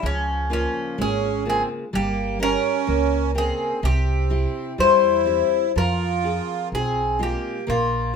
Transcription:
0.03 C#2 C#3 F3 C#4
0.50 F3 A#3 C#4 F4
0.98 G#1 G#3 C#4 G#4
1.45 C#3 A#3 C4 F4
1.50 G#4
1.93 G1 G3 A#3 G4
2.39 C#4 G4 A#4
2.87 C#2 A#3
3.35 C#3 C4 G#4 A#4 G5
3.83 C2 C3 C4 G4
4.30 C4 E4 G4
4.78 E2 G3 E4 C5
5.26 C4 E4 G4
5.76 F2 F3 F4 A#4
6.24 C4 F4 G#4
6.72 B1 C4 G#4
7.19 G#3 A#3 C4 F4 G4
7.67 A#1 A#3 F4

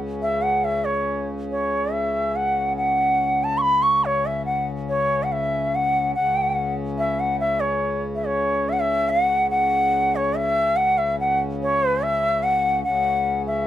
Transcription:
Already playing: C#2 C#3
0.22 E5
0.42 F#5
0.64 E5
0.85 C#5
1.51 C#5
1.92 E5
2.36 F#5
2.76 F#5
3.44 A5
3.58 B5 C#6
3.82 C#6
4.05 C#5
4.26 E5
4.46 F#5
4.89 C#5
5.23 F#5
5.32 E5
5.75 F#5
6.15 C#2 C#3 F#5
6.98 E5
7.20 F#5
7.40 E5
7.60 C#5
8.15 E5
8.25 C#5
8.69 E5 F#5
8.80 E5
9.09 F5
9.24 F#5
9.50 F#5
10.16 C#5
10.37 E5
10.76 F#5
10.98 E5
11.20 F#5
11.63 C#5
11.88 B4
12.03 E5
12.43 F#5
12.84 C#2 C#3 F#5
13.47 E5

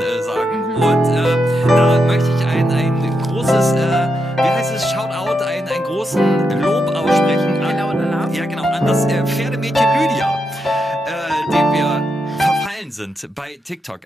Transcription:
Already playing: A2 E3 A3 B4
0.36 A4
0.76 B2 E3 G#3
0.81 D4 E4 G#4
1.25 B4
1.63 B2 E3 G#3 E4
1.69 G#4 B4 D5
2.52 C3 E3 A3 E4
3.42 C3 E3 G3 C4
3.48 G4 C5 E5
3.92 F5
4.38 C5 E5 G5
4.82 E5
5.26 D5
5.70 C5
6.11 D3 F3 G3 B3
6.17 F4 G4 B4
6.63 D5
7.02 D3 F3 G3 B3
7.07 B4 D5 G5
7.93 E3 G3 C4
8.63 F5
8.81 C#3 G3 A3 E4
8.86 A4 C#5 E5
9.75 C#5 E5 A5
10.20 G5
10.65 C#5 E5 A5
11.30 A#5
11.46 D3 F3 A3 D4
11.52 D5 F5 A5
12.40 G5

